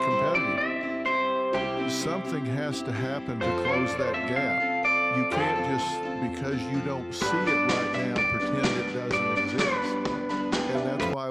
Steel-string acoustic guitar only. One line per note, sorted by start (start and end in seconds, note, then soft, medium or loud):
0.00 0.10 C4 soft
0.00 0.11 E4 soft
0.11 0.34 G3 medium
0.11 0.35 C4 medium
0.11 0.35 E4 medium
0.11 0.33 G4 medium
0.34 0.84 C4 soft
0.34 0.82 E4 soft
0.34 0.80 G4 soft
0.81 1.04 C4 soft
0.81 1.05 E4 soft
0.81 1.05 G4 medium
1.05 1.52 G3 medium
1.05 1.54 C4 medium
1.05 1.53 E4 medium
1.05 1.54 G4 medium
1.53 1.77 C3 medium
1.53 1.77 G3 medium
1.53 1.77 C4 medium
1.53 1.77 E4 medium
1.53 1.76 G4 medium
1.77 2.00 C4 soft
1.77 2.01 E4 soft
1.77 2.00 G4 medium
2.00 2.24 G3 medium
2.00 2.25 C4 medium
2.00 2.25 E4 medium
2.00 2.23 G4 medium
2.24 2.73 C4 soft
2.24 2.71 E4 soft
2.24 2.70 G4 medium
2.71 2.95 C4 soft
2.71 2.95 E4 medium
2.71 2.95 G4 medium
2.95 3.42 G3 medium
2.95 3.42 C4 medium
2.95 3.43 E4 medium
2.95 3.44 G4 medium
3.42 3.66 F3 medium
3.42 3.66 C4 medium
3.42 3.66 F4 medium
3.42 3.65 A4 medium
3.66 3.89 C4 soft
3.66 3.91 F4 soft
3.66 3.90 A4 soft
3.90 4.13 F3 medium
3.90 4.14 C4 medium
3.90 4.13 F4 medium
3.90 4.12 A4 medium
4.13 4.62 C4 soft
4.13 4.61 F4 soft
4.13 4.59 A4 soft
4.60 4.83 C4 soft
4.60 4.84 F4 soft
4.60 4.84 A4 medium
4.83 5.30 F3 medium
4.83 5.31 C4 medium
4.83 5.32 F4 medium
4.83 5.32 A4 medium
5.31 5.55 F3 medium
5.31 5.56 C4 medium
5.31 5.56 F4 medium
5.31 5.54 A4 medium
5.56 5.79 C4 soft
5.56 5.80 F4 medium
5.56 5.79 A4 medium
5.79 6.03 F3 medium
5.79 6.04 C4 medium
5.79 6.04 F4 medium
5.79 6.02 A4 medium
6.03 6.52 C4 soft
6.03 6.51 F4 medium
6.03 6.50 A4 medium
6.51 6.74 C4 soft
6.51 6.75 F4 medium
6.51 6.74 A4 medium
6.74 7.21 F3 medium
6.74 7.22 C4 medium
6.74 7.22 F4 medium
6.74 7.23 A4 medium
7.21 7.45 G2 medium
7.21 7.45 D3 medium
7.21 7.45 G3 medium
7.21 7.46 B3 medium
7.21 7.45 D4 medium
7.21 7.44 B4 medium
7.45 7.68 G3 soft
7.45 7.70 B3 soft
7.45 7.69 D4 soft
7.45 7.69 B4 medium
7.70 7.93 G3 medium
7.70 7.93 B3 medium
7.70 7.92 D4 medium
7.70 7.91 B4 medium
7.93 8.41 G3 soft
7.93 8.41 B3 soft
7.93 8.39 D4 soft
7.93 8.38 B4 soft
8.40 8.62 G3 soft
8.40 8.63 B3 soft
8.40 8.64 D4 soft
8.40 8.63 B4 medium
8.63 9.10 G3 medium
8.63 9.11 B3 medium
8.63 9.12 D4 medium
8.63 9.12 B4 medium
9.11 9.34 G2 medium
9.11 9.35 D3 medium
9.11 9.35 G3 medium
9.11 9.35 B3 medium
9.11 9.35 D4 medium
9.11 9.34 B4 medium
9.35 9.58 G3 soft
9.35 9.58 B3 soft
9.35 9.59 D4 medium
9.35 9.58 B4 medium
9.59 9.82 G3 medium
9.59 9.82 B3 medium
9.59 9.81 D4 medium
9.59 9.80 B4 medium
9.82 10.30 G3 soft
9.82 10.30 B3 soft
9.82 10.29 D4 soft
9.82 10.28 B4 medium
10.29 10.50 G3 soft
10.29 10.52 B3 medium
10.29 10.53 D4 medium
10.29 10.52 B4 medium
10.52 10.99 G3 medium
10.52 11.00 B3 medium
10.52 11.00 D4 medium
10.52 11.01 B4 medium
11.00 11.13 F3 medium
11.00 11.13 C4 medium
11.00 11.13 F4 medium
11.00 11.13 A4 medium